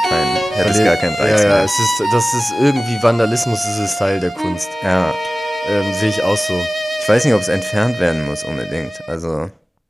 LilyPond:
\new Staff \with { instrumentName = "Violin" } { \time 6/8 \key ees \minor \tempo 4. = 50 << { ges''8 des''16 ees''16 f''16 ges''16 f''8 ees''16 aes''16 ces'''8 | bes''8 aes''8 ges''8 f''4. | ees'16 ees''2~ ees''8.~ | ees''2. | } \\ { ges'8 r2 r8 | r2. | r16 bes'2 r8. | r2. | } >> }